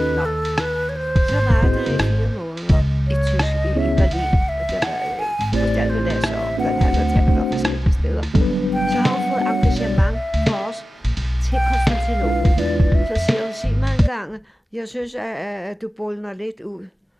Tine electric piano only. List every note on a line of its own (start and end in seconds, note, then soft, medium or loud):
0.00 0.15 C#4 medium
0.00 0.15 D#4 medium
0.00 0.15 F#4 soft
0.00 0.15 A4 medium
0.00 0.15 D#5 medium
1.63 2.08 C4 medium
1.63 2.08 E4 medium
1.63 2.08 F#4 medium
1.63 2.08 G#4 medium
1.63 2.08 D#5 medium
3.75 4.03 B3 medium
3.75 4.03 C#4 medium
3.75 4.04 E4 medium
3.75 4.04 G#4 medium
3.75 4.04 C#5 medium
5.53 6.53 A3 medium
5.53 6.53 C4 medium
5.53 6.53 E4 medium
5.53 6.54 G4 medium
5.53 6.54 C5 medium
6.57 7.27 A3 medium
6.57 7.27 C4 medium
6.57 7.27 D4 medium
6.57 7.28 F#4 medium
6.57 6.67 B4 medium
6.65 7.28 C5 medium
7.28 7.73 A3 medium
7.28 7.73 C4 medium
7.28 7.73 D4 medium
7.28 7.73 F#4 medium
7.28 7.73 C5 medium
8.34 9.35 F#3 medium
8.34 9.35 G3 medium
8.34 9.35 B3 medium
8.34 9.35 D4 medium
8.34 8.43 A4 medium
8.41 9.39 B4 medium
9.40 9.94 G3 medium
9.40 9.93 B3 medium
9.40 9.94 D4 medium
9.40 9.94 F#4 medium
9.40 9.49 C5 medium
9.48 9.97 C#5 medium
12.22 12.50 G#3 medium
12.22 12.50 D4 medium
12.22 12.50 E4 medium
12.22 12.50 F4 medium
12.22 12.51 B4 medium
12.57 13.02 G#3 medium
12.57 13.02 D4 medium
12.57 13.02 E4 medium
12.57 13.02 F4 medium
12.57 13.02 B4 medium